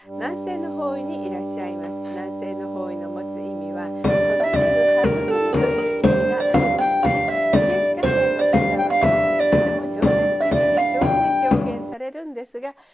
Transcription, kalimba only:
X:1
M:2/4
L:1/16
Q:1/4=120
K:Gdor
V:1 name="Kalimba"
z8 | z8 | z8 | z8 |
d3 e d4 | B2 A2 B2 B2 | c3 d f2 g2 | f2 e2 d3 z |
c3 d f3 f | e3 d3 z2 | d3 e d2 f2 | g4 z4 |]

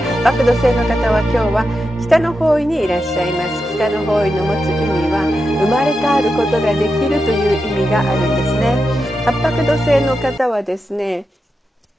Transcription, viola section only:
X:1
M:6/8
L:1/16
Q:3/8=46
K:Eb
V:1 name="Viola section"
B8- B z3 | c2 B2 A2 G2 c2 B2 | A6 G6 | c2 B2 c2 d2 B2 A2 |]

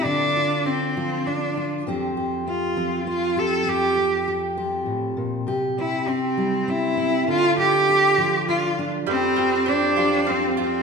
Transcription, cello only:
X:1
M:3/4
L:1/16
Q:1/4=100
K:Dm
V:1 name="Cello"
D4 C4 D3 z | z4 F4 F2 A2 | G4 z8 | z2 E2 C4 E4 |
F2 G6 F3 z | C4 D4 C2 C2 |]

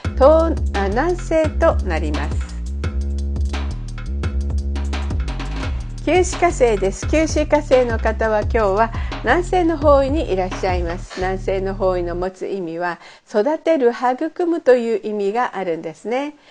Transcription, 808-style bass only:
X:1
M:4/4
L:1/8
Q:"Swing 16ths" 1/4=172
K:Ebdor
V:1 name="808-style bass" clef=bass
D,,4- D,, F,,,2 z | D,,4- D,, B,,,2 D,, | D,,4- D,, E,,,2 D,, | D,,4- D,, A,,, F,,, A,,, |
E,,,4- E,,, G,,,2 z | E,,,4- E,,, C,,2 E,,, | E,,,4- E,,, F,,,2 E,,, | E,,,4- E,,, E,,,2 z |
E,,,6 z2 | z8 |]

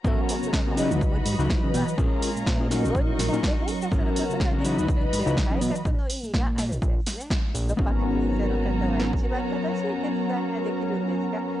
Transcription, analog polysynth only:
X:1
M:4/4
L:1/8
Q:"Swing 16ths" 1/4=124
K:G#m
V:1 name="Analog polysynth"
[F,B,CA]3 [E,F,Bd]4- [E,F,Bd] | [G,C^EA]3 [F,CDA]4- [F,CDA] | [B,CA]3 [E,F,Bd]4- [E,F,Bd] | z8 |
[F,B,CA]8- | [F,B,CA]8 |]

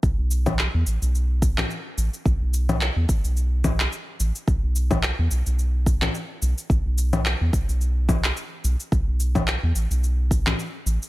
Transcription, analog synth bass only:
X:1
M:4/4
L:1/16
Q:"Swing 16ths" 1/4=108
K:A
V:1 name="Analog synth bass" clef=bass
B,,, B,,,4 E,, A,,, B,,,4- B,,, z2 A,,, z | B,,, B,,,4 E,, A,,, B,,,4- B,,, z2 A,,, z | B,,, B,,,4 E,, B,,, B,,,4- B,,, z2 B,,, z | B,,, B,,,4 E,, B,,, B,,,4- B,,, z2 B,,, z |
B,,, B,,,4 E,, A,,, B,,,4- B,,, z2 A,,, z |]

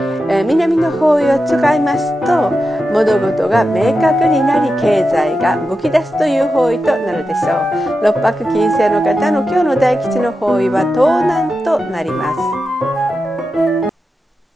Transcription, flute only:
X:1
M:4/4
L:1/8
Q:1/4=207
K:Bdor
V:1 name="Flute"
d z6 z | c e2 f4 =g | f e2 d4 z | c e2 f3 g2 |
d e3 =f3 z | [K:C#m] z2 f e3 d =d- | =d z g =g3 =f e- | e z a g3 f ^e- |
^e z3 =e2 d z | z4 g2 f z | z3 =d' =c' b d' c' | c' g e c d e =d ^d |]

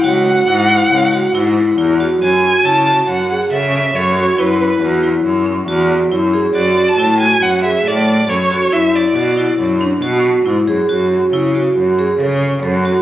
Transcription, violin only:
X:1
M:5/4
L:1/16
Q:1/4=138
K:F#m
V:1 name="Violin"
f16 z4 | g4 a4 f4 e4 c4 | B2 B4 z12 z2 | d3 a3 g2 f2 e2 d4 c4 |
e2 d6 z12 | z16 z4 |]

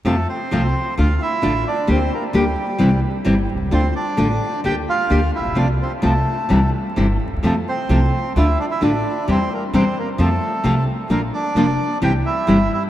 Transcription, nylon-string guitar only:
X:1
M:4/4
L:1/8
Q:1/4=130
K:F
V:1 name="Nylon-string guitar"
[C,F,A,CF] z [C,F,A,CF] z [D,A,DF] z [D,A,DF] z | [D,B,DG] z [D,B,DG] z [C,E,G,CE] z [C,E,G,CE] z | [D,A,DF] z [D,A,DF] z [D,B,DG] z [D,B,DG] z | [C,F,A,CF] z [C,F,A,CF] z [C,E,G,CE] z [C,E,G,CE] z |
[C,F,A,CF] z [C,F,A,CF] z [D,A,DF] z [D,A,DF] z | [C,E,G,CE] z [C,E,G,CE] z [C,F,A,CF] z [C,F,A,CF] z | [F,B,DF] z [F,B,DF] z [C,E,G,CE] z [C,E,G,CE] z |]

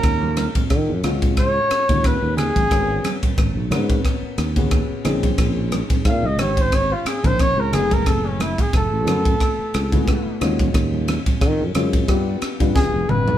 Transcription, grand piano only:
X:1
M:4/4
L:1/16
Q:"Swing 16ths" 1/4=90
K:D#m
V:1 name="Grand piano"
[G,CEF]4- [G,CEF] z [G,CEF]4 z [G,CEF]4 z | [B,CFA]4- [B,CFA] z [B,CFA]4 z [B,CFG]3 [^B,CDG]2- | [^B,CDG]4- [B,CDG] z [B,CD=G]4 z [B,CDA]3 [=A,=B,=E^G]2- | [=A,B,=EG]4- [A,B,EG] z [A,B,EF]4 z [A,B,EF]3 [G,C^EF]2- |
[G,CEF]4- [G,CEF] z [G,CEG]2 [B,=D=F=G]3 [=G,B,DF]4 z |]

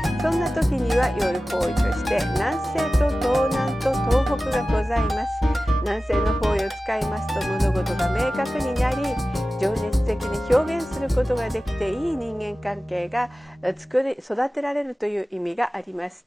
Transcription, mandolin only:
X:1
M:4/4
L:1/16
Q:1/4=103
K:Eb
V:1 name="Mandolin"
a4 z2 a2 g2 f f f2 a g- | g3 e3 e2 d2 g2 d2 e a- | a3 g3 f2 e4 e g g2- | g2 =a _a3 g f3 e2 e g g2- |
g6 f8 z2 | e16 |]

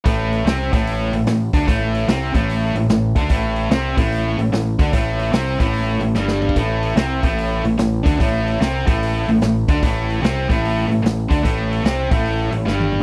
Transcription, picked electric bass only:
X:1
M:4/4
L:1/8
Q:"Swing" 1/4=147
K:Glyd
V:1 name="Picked electric bass" clef=bass
A,,,2 =C,, A,,,2 A,,, A,,, D,, | A,,,2 =C,, A,,,2 A,,, A,,, D,, | A,,,2 =C,, A,,,2 A,,, A,,, D,, | A,,,2 =C,, A,,,2 A,,, G,,,2 |
A,,,2 =C,, A,,,2 A,,, A,,, D,, | A,,,2 =C,, A,,,2 A,,, A,,, D,, | A,,,2 =C,, A,,,2 A,,, A,,, D,, | A,,,2 =C,, A,,,2 A,,, G,,,2 |]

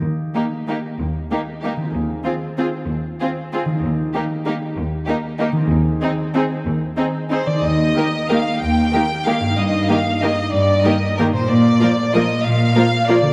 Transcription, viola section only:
X:1
M:3/4
L:1/8
Q:1/4=187
K:Eb
V:1 name="Viola section"
z2 B,2 B,2 | z2 B,2 B,2 | z2 C2 C2 | z2 C2 C2 |
z2 B,2 B,2 | z2 B,2 B,2 | z2 C2 C2 | z2 C2 C2 |
z2 [E,B,]2 [E,B,]2 | z2 [E,B,]2 [E,B,]2 | z2 [E,B,]2 [E,B,]2 | z2 [E,B,]2 [E,B,]2 |
z2 [F,B,]2 [F,B,]2 | z2 [F,B,]2 [F,B,]2 |]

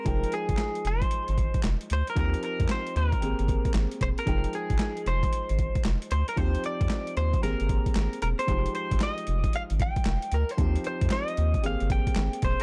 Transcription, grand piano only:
X:1
M:4/4
L:1/8
Q:"Swing 16ths" 1/4=114
K:Fm
V:1 name="Grand piano"
[F,A,Eg]8 | [F,CEG]4 [B,CGA]4 | [F,A,Eg]8 | [F,CEG]4 [B,CGA]4 |
[F,A,EG]8 | [F,CEG]4 [B,CGA]4 |]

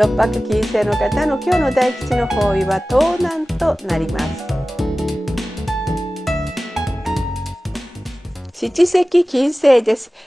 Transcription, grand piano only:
X:1
M:4/4
L:1/16
Q:"Swing 16ths" 1/4=101
K:Bdor
V:1 name="Grand piano"
z6 a4 e4 f g- | g4- g z8 z3 | z6 a4 e3 g2 ^a- | ^a12- a2 z2 |]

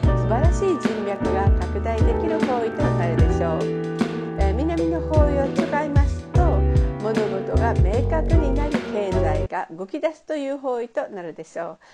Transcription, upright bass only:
X:1
M:4/4
L:1/16
Q:"Swing 16ths" 1/4=76
K:Bm
V:1 name="Upright bass" clef=bass
B,,,2 z4 ^D,,4- D,, z3 B,,,2 | E,,2 z4 D,,4- D,, z3 E,, z | C,,2 z4 E,,2 F,,,4 z2 F,,,2 |]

